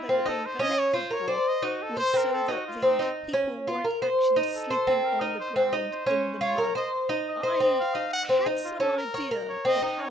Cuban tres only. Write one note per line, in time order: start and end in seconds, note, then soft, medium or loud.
0.09 0.26 C4 medium
0.26 0.59 D#4 medium
0.59 0.93 C#4 medium
0.93 1.11 F4 medium
1.11 1.27 A#4 medium
1.28 1.61 C5 medium
1.62 1.96 D#4 medium
1.97 2.13 C5 medium
2.14 2.47 C4 medium
2.48 2.81 D#4 medium
2.82 2.99 C4 medium
2.99 3.32 D#4 medium
3.33 3.67 C#4 medium
3.67 3.84 F4 medium
3.84 4.01 A#4 medium
4.02 4.35 C5 medium
4.36 4.69 D#4 medium
4.70 4.87 C5 medium
4.87 5.20 C4 medium
5.21 5.54 D#4 medium
5.56 5.72 C4 medium
5.73 6.06 D#4 medium
6.06 6.40 C#4 medium
6.41 6.57 F4 medium
6.58 6.74 A#4 medium
6.75 7.08 C5 medium
7.09 7.42 D#4 medium
7.43 7.60 C5 medium
7.60 7.93 C4 medium
7.95 8.28 D#4 medium
8.29 8.45 C4 medium
8.46 8.79 D#4 medium
8.80 8.96 C#4 medium
9.14 9.30 C#5 medium
9.31 9.64 A#4 medium
9.65 9.81 C4 medium
9.82 10.09 D#4 medium